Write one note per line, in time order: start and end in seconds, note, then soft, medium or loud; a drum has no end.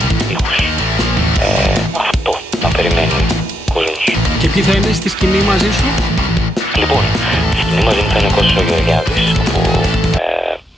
0.00 0.10 C2 medium
0.00 0.08 C3 medium
0.00 0.09 G3 loud
0.00 ride medium
0.10 0.19 A1 medium
0.10 0.19 A2 medium
0.10 0.20 E3 medium
0.10 kick medium
0.20 0.29 A1 medium
0.20 0.30 A2 medium
0.20 0.30 E3 medium
0.20 snare loud
0.20 ride loud
0.39 kick medium
0.39 ride medium
0.59 0.77 D#2 medium
0.59 0.77 D#3 medium
0.59 0.78 A#3 loud
0.59 0.78 D#4 medium
0.59 kick loud
0.59 ride medium
0.78 0.96 A1 medium
0.78 0.97 A2 medium
0.78 0.97 E3 loud
0.78 0.98 A3 loud
0.78 ride medium
0.98 1.16 A#1 medium
0.98 1.16 A#2 loud
0.98 1.17 F3 loud
0.98 1.17 A#3 loud
0.98 snare medium
1.17 1.36 A1 medium
1.17 1.35 A2 medium
1.17 1.36 E3 medium
1.17 1.36 A3 loud
1.17 floor tom medium
1.36 1.45 A1 medium
1.36 1.45 A2 loud
1.36 1.45 E3 loud
1.36 kick loud
1.36 crash loud
1.46 1.56 A1 medium
1.46 1.55 A2 medium
1.46 1.55 E3 medium
1.56 1.65 C2 loud
1.56 1.65 C3 loud
1.56 1.65 G3 loud
1.56 ride medium
1.65 1.74 A1 medium
1.65 1.74 A2 medium
1.65 1.74 E3 medium
1.65 kick medium
1.76 1.85 A1 medium
1.76 1.85 A2 medium
1.76 1.85 E3 medium
1.76 snare loud
1.76 ride medium
1.95 ride medium
2.14 kick loud
2.14 ride medium
2.33 ride medium
2.52 snare loud
2.52 ride loud
2.62 2.72 A1 medium
2.62 2.70 A2 medium
2.62 2.71 E3 medium
2.71 2.80 D#2 medium
2.71 2.80 D#3 medium
2.71 2.80 A#3 loud
2.71 kick medium
2.71 ride medium
2.81 2.90 A1 medium
2.81 2.89 A2 medium
2.81 2.90 E3 medium
2.91 3.00 A1 medium
2.91 2.99 A2 medium
2.91 2.99 E3 loud
2.91 kick loud
2.91 ride loud
3.00 3.10 A1 medium
3.00 3.09 A2 medium
3.00 3.09 E3 medium
3.10 3.19 C2 loud
3.10 3.18 C3 loud
3.10 3.19 G3 loud
3.10 ride medium
3.19 3.29 A1 medium
3.19 3.28 A2 medium
3.19 3.28 E3 medium
3.19 kick medium
3.29 3.39 A1 medium
3.29 3.38 A2 medium
3.29 3.39 E3 medium
3.29 snare loud
3.29 ride loud
3.49 ride medium
3.68 kick loud
3.68 ride loud
3.87 ride medium
4.07 snare loud
4.07 ride loud
4.14 4.25 A1 medium
4.14 4.25 A2 medium
4.14 4.25 E3 medium
4.25 4.34 D#2 loud
4.25 4.34 D#3 medium
4.25 4.34 A#3 medium
4.25 kick medium
4.25 ride medium
4.34 4.44 A1 medium
4.34 4.44 A2 medium
4.34 4.44 E3 medium
4.44 4.53 A1 medium
4.44 4.54 A2 loud
4.44 4.54 E3 loud
4.44 kick loud
4.44 ride loud
4.54 4.63 A1 medium
4.54 4.63 A2 medium
4.54 4.64 E3 medium
4.64 4.73 C2 medium
4.64 4.73 C3 loud
4.64 4.73 G3 loud
4.64 ride medium
4.73 4.83 A1 medium
4.73 4.82 A2 medium
4.73 4.83 E3 medium
4.73 kick medium
4.83 4.93 A1 medium
4.83 4.93 A2 medium
4.83 4.93 E3 medium
4.83 snare loud
4.83 ride medium
5.02 ride medium
5.21 5.39 D#2 medium
5.21 5.40 D#3 loud
5.21 5.40 A#3 medium
5.21 5.41 D#4 loud
5.21 kick loud
5.21 ride loud
5.41 5.59 A1 loud
5.41 5.59 A2 medium
5.41 5.59 E3 medium
5.41 5.60 A3 loud
5.41 ride medium
5.59 5.78 A#1 medium
5.59 5.78 A#2 medium
5.59 5.79 F3 loud
5.59 5.79 A#3 loud
5.59 snare loud
5.59 ride loud
5.70 snare soft
5.79 5.97 A1 loud
5.79 5.96 A2 medium
5.79 5.97 E3 medium
5.79 5.98 A3 loud
5.79 kick medium
5.79 ride medium
5.97 6.08 A1 medium
5.97 6.06 A2 medium
5.97 6.07 E3 loud
5.97 kick loud
5.97 snare medium
6.07 6.18 A1 medium
6.07 6.17 A2 medium
6.07 6.18 E3 medium
6.17 6.27 C2 loud
6.17 6.27 C3 medium
6.17 6.27 G3 loud
6.17 kick medium
6.28 6.37 A1 medium
6.28 6.37 A2 medium
6.28 6.37 E3 medium
6.37 6.46 A1 medium
6.37 6.47 A2 medium
6.37 6.47 E3 medium
6.37 kick medium
6.57 snare medium
6.75 6.94 D#2 medium
6.75 6.94 D#3 medium
6.75 6.94 A#3 medium
6.75 6.95 D#4 loud
6.75 kick loud
6.94 7.14 A1 loud
6.94 7.14 A2 medium
6.94 7.14 E3 medium
6.94 7.14 A3 loud
6.94 mid tom medium
7.14 7.33 A#1 medium
7.14 7.32 A#2 medium
7.14 7.33 F3 medium
7.14 7.33 A#3 loud
7.14 snare loud
7.32 7.53 A1 medium
7.32 7.52 A2 medium
7.32 7.52 E3 loud
7.32 7.52 A3 medium
7.32 7.43 G#4 medium
7.32 floor tom medium
7.43 8.30 A4 medium
7.52 7.62 A1 medium
7.52 7.61 A2 medium
7.52 7.62 E3 loud
7.52 kick loud
7.52 open hi-hat medium
7.62 7.81 A1 medium
7.62 7.78 A2 medium
7.62 7.78 E3 medium
7.62 kick medium
7.71 open hi-hat medium
7.82 7.91 A1 medium
7.82 7.91 A2 medium
7.82 7.92 E3 medium
7.82 kick medium
7.91 8.00 C2 medium
7.91 8.01 C3 medium
7.91 8.01 G3 medium
7.91 snare loud
7.91 open hi-hat medium
8.01 8.10 A1 medium
8.01 8.11 A2 medium
8.01 8.12 E3 medium
8.01 kick medium
8.10 8.20 A1 medium
8.10 8.20 A2 medium
8.10 8.20 E3 medium
8.10 kick medium
8.10 open hi-hat medium
8.20 8.30 A1 medium
8.20 8.30 A2 medium
8.20 8.30 E3 medium
8.20 kick medium
8.30 8.39 A1 medium
8.30 8.38 A2 medium
8.30 8.39 E3 medium
8.30 9.05 C5 medium
8.30 kick medium
8.30 open hi-hat medium
8.40 8.49 A1 medium
8.40 8.48 A2 medium
8.40 8.49 E3 medium
8.40 kick medium
8.49 8.59 A1 medium
8.49 8.58 A2 medium
8.49 8.59 E3 medium
8.49 kick medium
8.49 open hi-hat medium
8.59 8.68 A1 medium
8.59 8.67 A2 medium
8.59 8.69 E3 medium
8.59 kick medium
8.68 8.78 F2 medium
8.68 8.77 F3 medium
8.68 8.77 C4 loud
8.68 snare loud
8.68 open hi-hat medium
8.78 8.97 A1 medium
8.78 8.94 A2 medium
8.78 8.94 E3 medium
8.78 kick medium
8.89 open hi-hat medium
9.06 9.17 A1 medium
9.06 9.15 A2 medium
9.06 9.15 E3 loud
9.06 9.27 B4 medium
9.06 kick loud
9.06 open hi-hat medium
9.16 9.35 A1 medium
9.16 9.32 A2 medium
9.16 9.32 E3 medium
9.16 kick medium
9.27 9.46 A4 medium
9.27 open hi-hat medium
9.34 9.46 A1 medium
9.34 9.45 A2 medium
9.34 9.45 E3 medium
9.34 kick medium
9.46 9.55 C2 medium
9.46 9.54 C3 medium
9.46 9.54 G3 loud
9.46 9.66 G#4 medium
9.46 snare loud
9.46 open hi-hat medium
9.54 9.65 A1 medium
9.54 9.63 A2 medium
9.54 9.63 E3 medium
9.54 kick medium
9.64 9.75 A1 medium
9.64 9.72 A2 medium
9.64 9.73 E3 medium
9.64 10.19 A4 medium
9.64 kick medium
9.64 open hi-hat medium
9.74 9.84 A1 medium
9.74 9.81 A2 medium
9.74 9.82 E3 medium
9.74 kick medium
9.82 9.94 A1 medium
9.82 9.93 A2 medium
9.82 9.93 E3 loud
9.82 kick medium
9.82 open hi-hat medium
9.94 10.03 A1 medium
9.94 10.00 A2 medium
9.94 10.01 E3 medium
9.94 kick medium
10.02 10.13 A1 medium
10.02 10.12 A2 medium
10.02 10.12 E3 medium
10.02 kick medium
10.02 open hi-hat medium
10.13 10.19 A1 medium
10.13 10.19 A2 medium
10.13 10.19 E3 medium
10.13 kick medium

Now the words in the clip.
ήχους. Ε, αυτό να περιμένει ο κόσμος. Και ποιοι θα είναι στη σκηνή μαζί σου; Λοιπόν, στη σκηνή μαζί μου θα είναι ο Κώστας ο Γεωργιάδης, όπου ε,